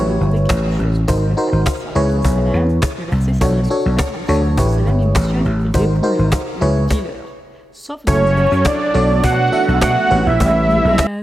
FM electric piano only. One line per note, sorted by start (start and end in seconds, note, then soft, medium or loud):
0.00 0.85 E4 medium
0.00 0.85 G4 medium
0.00 0.85 B4 medium
0.00 0.89 C#5 medium
1.08 1.26 D#4 medium
1.08 1.26 F#4 medium
1.08 1.27 A#4 medium
1.08 1.27 C5 medium
1.37 1.73 D#4 medium
1.37 1.73 F#4 medium
1.37 1.73 A#4 medium
1.37 1.73 C5 medium
1.95 2.89 E4 medium
1.95 2.89 G#4 medium
1.95 2.89 B4 medium
1.95 2.89 C#5 loud
3.41 3.59 D4 medium
3.41 3.59 F#4 medium
3.41 3.60 A4 medium
3.41 3.60 C#5 medium
3.70 4.06 D4 medium
3.70 4.06 F#4 medium
3.70 4.06 A4 medium
3.70 4.06 C#5 medium
4.28 4.57 D4 medium
4.28 4.58 F#4 medium
4.28 4.58 A4 medium
4.28 4.57 C#5 medium
4.58 5.51 E4 medium
4.58 5.51 G4 medium
4.58 5.51 B4 medium
4.58 5.52 C#5 medium
5.74 5.92 D#4 medium
5.74 5.93 F#4 medium
5.74 5.93 A#4 medium
5.74 5.93 C5 medium
6.03 6.39 D#4 medium
6.03 6.39 F#4 medium
6.03 6.39 A#4 medium
6.03 6.39 C5 loud
6.61 6.85 E4 medium
6.61 6.85 G#4 medium
6.61 6.85 B4 medium
6.61 6.85 C#5 loud
8.07 8.79 E4 medium
8.07 8.79 F#4 medium
8.07 8.79 A4 medium
8.07 8.79 C#5 medium
8.94 9.41 D4 medium
8.94 9.42 F#4 medium
8.94 9.42 A4 medium
8.94 9.42 C#5 medium
9.52 10.06 D4 medium
9.52 10.06 F#4 medium
9.52 10.06 A4 medium
9.52 10.06 E5 medium
10.10 11.04 E4 medium
10.10 11.04 G4 medium
10.10 11.04 B4 medium
10.10 11.04 C#5 medium